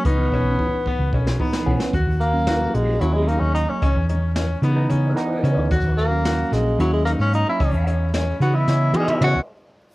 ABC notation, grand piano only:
X:1
M:7/8
L:1/8
Q:1/4=111
K:C#dor
V:1 name="Grand piano"
D C2 B, C B,2 | F2 F2 E D2 | C C C B, C D C | F2 F2 E D2 |
C C C B, C D C |]